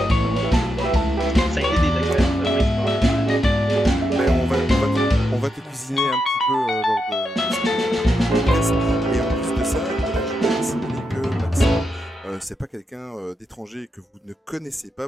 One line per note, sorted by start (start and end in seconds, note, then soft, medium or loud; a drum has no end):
0.00 0.11 D#5 medium
0.09 0.50 A1 medium
0.09 0.33 A2 medium
0.09 0.33 E3 medium
0.09 0.49 C#5 medium
0.09 kick medium
0.09 snare soft
0.09 ride medium
0.35 0.50 A2 medium
0.35 0.50 E3 medium
0.35 0.39 B4 medium
0.35 0.40 C#5 medium
0.35 snare soft
0.35 ride medium
0.43 0.51 G4 medium
0.43 0.51 B4 medium
0.43 0.52 E5 medium
0.51 0.92 B1 medium
0.51 0.75 A2 medium
0.51 0.75 F#3 medium
0.51 0.78 A5 medium
0.51 kick medium
0.51 snare medium
0.51 ride medium
0.77 0.91 A2 medium
0.77 0.92 F#3 medium
0.77 0.81 B4 medium
0.77 0.82 C#5 medium
0.77 0.94 B5 medium
0.77 snare soft
0.77 ride medium
0.83 0.92 G4 medium
0.83 0.93 B4 medium
0.83 0.93 E5 medium
0.93 1.34 C#2 medium
0.93 1.17 A2 medium
0.93 1.17 E3 medium
0.93 1.26 E5 medium
0.93 1.28 A5 medium
0.93 kick medium
0.93 snare soft
0.93 ride medium
1.17 1.33 A2 medium
1.17 1.34 E3 medium
1.17 1.26 G4 medium
1.17 1.27 B4 medium
1.17 1.27 E5 medium
1.17 snare soft
1.17 ride medium
1.35 1.76 D2 medium
1.35 1.59 A2 medium
1.35 1.59 F#3 medium
1.35 1.45 C5 medium
1.35 kick medium
1.35 snare loud
1.35 ride medium
1.60 1.75 A2 medium
1.60 1.75 F#3 medium
1.60 1.68 G4 medium
1.60 1.69 B4 medium
1.60 1.69 C#5 medium
1.60 snare soft
1.60 ride medium
1.64 2.42 D5 medium
1.76 2.00 E2 medium
1.76 2.17 E2 medium
1.76 2.00 B2 medium
1.76 kick medium
1.76 snare soft
1.76 ride medium
2.01 2.17 E2 medium
2.01 2.17 B2 medium
2.01 2.06 G#4 medium
2.01 2.07 D5 medium
2.01 snare soft
2.01 ride medium
2.09 2.18 F#4 medium
2.09 2.18 G#4 medium
2.09 2.19 C#5 medium
2.18 2.42 E2 medium
2.18 2.59 F#2 medium
2.18 2.42 C#3 medium
2.18 kick medium
2.18 snare loud
2.18 ride medium
2.43 2.58 E2 medium
2.43 2.59 C#3 medium
2.43 2.48 G#4 medium
2.43 2.49 D5 medium
2.43 2.86 E5 loud
2.43 snare soft
2.43 ride medium
2.50 2.59 F#4 medium
2.50 2.59 G#4 medium
2.50 2.60 D5 medium
2.60 2.84 E2 medium
2.60 3.01 G#2 medium
2.60 2.84 B2 medium
2.60 kick medium
2.60 snare soft
2.60 ride medium
2.84 3.01 E2 medium
2.84 3.01 B2 medium
2.84 2.93 F#4 medium
2.84 2.94 G#4 medium
2.84 2.94 D5 medium
2.84 3.30 E5 medium
2.84 snare soft
2.84 ride medium
3.02 3.26 E2 medium
3.02 3.43 A2 medium
3.02 3.26 C#3 medium
3.02 kick medium
3.02 snare loud
3.02 ride medium
3.26 3.42 E2 medium
3.26 3.42 C#3 medium
3.26 3.35 F#4 medium
3.26 3.36 G#4 medium
3.26 3.36 D5 medium
3.26 3.35 D#5 medium
3.26 snare soft
3.26 ride medium
3.43 3.68 E2 medium
3.43 3.84 G#2 medium
3.43 3.68 B2 medium
3.43 3.83 D5 medium
3.43 kick medium
3.43 snare soft
3.43 ride medium
3.68 3.84 E2 medium
3.68 3.84 B2 medium
3.68 3.73 G#4 medium
3.68 3.74 D5 medium
3.68 snare soft
3.68 ride medium
3.76 3.85 F#4 medium
3.76 3.85 G#4 medium
3.76 3.86 D5 medium
3.85 4.09 E2 medium
3.85 4.26 F#2 medium
3.85 4.10 C#3 medium
3.85 4.00 G5 medium
3.85 kick medium
3.85 snare loud
3.85 ride medium
4.02 4.14 E5 medium
4.10 4.26 E2 medium
4.10 4.26 C#3 medium
4.10 4.15 G#4 medium
4.10 4.16 D5 medium
4.10 snare soft
4.10 ride medium
4.16 4.27 F#4 medium
4.16 4.27 G#4 medium
4.16 4.28 C#5 medium
4.16 4.28 G5 medium
4.27 4.51 E2 medium
4.27 4.68 E2 medium
4.27 4.52 B2 medium
4.27 4.62 E5 medium
4.27 kick medium
4.27 snare soft
4.27 ride medium
4.52 4.68 E2 medium
4.52 4.68 B2 medium
4.52 4.61 F#4 medium
4.52 4.61 G#4 medium
4.52 4.62 B4 medium
4.52 snare soft
4.52 ride medium
4.69 4.93 E2 medium
4.69 5.10 G#2 medium
4.69 4.93 C#3 medium
4.69 4.97 C5 medium
4.69 kick medium
4.69 snare loud
4.69 ride medium
4.94 5.10 E2 medium
4.94 5.10 C#3 medium
4.94 5.03 F#4 medium
4.94 5.03 G#4 medium
4.94 5.04 D5 medium
4.94 5.13 D5 medium
4.94 snare soft
4.94 ride medium
5.10 5.35 A2 medium
5.10 5.46 A2 medium
5.10 5.35 E3 medium
5.10 kick medium
5.10 snare soft
5.10 crash medium
5.10 ride medium
5.98 6.10 C#6 medium
6.13 6.24 B5 medium
6.26 6.38 C#6 medium
6.41 6.54 B5 medium
6.54 6.66 A5 medium
6.69 6.80 F#5 medium
6.84 6.97 A5 medium
6.97 7.08 F#5 medium
7.12 7.25 E5 medium
7.25 7.37 C#5 medium
7.36 7.50 E5 medium
7.36 snare medium
7.50 7.64 C#5 medium
7.50 snare medium
7.64 8.05 A4 medium
7.64 snare medium
7.78 snare medium
7.92 snare medium
8.04 8.45 A#1 medium
8.04 8.28 A#2 medium
8.04 8.28 F3 medium
8.04 8.38 F4 medium
8.04 8.39 A#4 medium
8.04 kick medium
8.04 snare medium
8.20 snare medium
8.30 8.45 A#2 medium
8.30 8.45 G3 medium
8.30 8.38 D4 medium
8.30 8.38 G#4 medium
8.30 8.39 C5 medium
8.30 snare medium
8.43 11.50 A1 medium
8.43 11.58 A2 medium
8.43 11.60 G3 medium
8.43 11.48 C#4 medium
8.43 11.50 G4 medium
8.43 kick medium
8.43 crash medium
8.48 11.61 C#4 medium
8.48 11.62 E4 medium
8.48 11.52 B4 medium
8.48 11.51 C#5 medium
8.73 8.89 E5 medium
8.73 kick medium
8.73 crash soft
8.81 crash soft
8.89 9.03 C5 medium
8.89 kick medium
8.89 crash soft
9.02 9.17 G4 medium
9.02 crash soft
9.15 kick medium
9.15 crash soft
9.20 9.31 E5 medium
9.20 crash soft
9.30 9.45 C5 medium
9.30 kick medium
9.30 crash soft
9.43 9.59 G4 medium
9.43 crash soft
9.57 kick medium
9.57 crash soft
9.61 9.73 E5 medium
9.61 crash soft
9.72 9.87 C5 medium
9.72 kick medium
9.72 crash soft
9.85 crash soft
9.90 10.01 G4 medium
9.98 kick medium
9.98 crash soft
10.03 10.15 E5 medium
10.03 crash soft
10.14 10.28 C5 medium
10.14 kick medium
10.14 crash soft
10.27 10.42 G4 medium
10.27 crash soft
10.41 11.51 E4 medium
10.41 11.52 A4 medium
10.41 snare medium
10.49 snare medium
10.55 high tom medium
10.69 high tom medium
10.82 high tom medium
10.90 mid tom medium
10.97 mid tom medium
11.11 mid tom medium
11.24 mid tom medium
11.32 mid tom medium
11.40 floor tom medium
11.53 floor tom loud
11.57 11.76 A1 medium
11.57 11.76 A2 medium
11.57 11.76 G3 medium
11.57 11.74 C#4 medium
11.57 11.75 E4 medium
11.57 11.75 G4 medium
11.57 kick loud
11.57 crash loud
11.61 11.77 C#4 medium
11.61 11.78 E4 loud
11.61 11.77 A4 medium
11.61 11.77 B4 medium
11.61 11.76 C#5 medium
11.61 snare medium